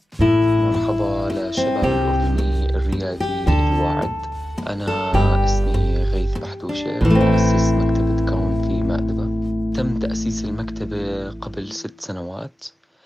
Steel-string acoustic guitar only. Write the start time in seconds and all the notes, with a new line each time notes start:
0.20 A2 E4
0.74 muted steel-string acoustic guitar stroke
1.30 muted steel-string acoustic guitar stroke
1.57 C4
1.83 C3 G4
2.38 muted steel-string acoustic guitar stroke
2.92 muted steel-string acoustic guitar stroke
3.20 G4
3.47 D3 A4
4.02 muted steel-string acoustic guitar stroke
4.58 muted steel-string acoustic guitar stroke
4.87 A4
5.14 G2 G4
5.74 muted steel-string acoustic guitar stroke
6.35 muted steel-string acoustic guitar stroke
6.69 D4
7.01 A2
7.05 E3
7.10 A3
7.15 C4
7.21 E4